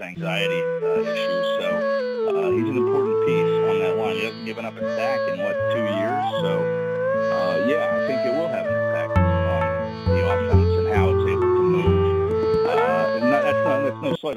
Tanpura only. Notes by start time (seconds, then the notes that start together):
0.16 E3
0.96 A3
1.71 A3
2.50 A2
3.26 E3
4.05 A3
4.81 A3
5.59 A2
6.36 E3
7.14 A3
7.91 A3
8.68 A2
9.16 E3
9.79 A3
10.40 A3
11.02 A2
11.66 E3
12.29 A3
12.88 A3
13.50 A2
14.10 E3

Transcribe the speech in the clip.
anxiety uh, issues. So uh, he's an important piece on that line. He hasn't given up a sack in what two years. So, uh, yeah, I think it will have an impact on the offense and how it's able to move. Mm-hmm. Uh, and not, that's no that's no slight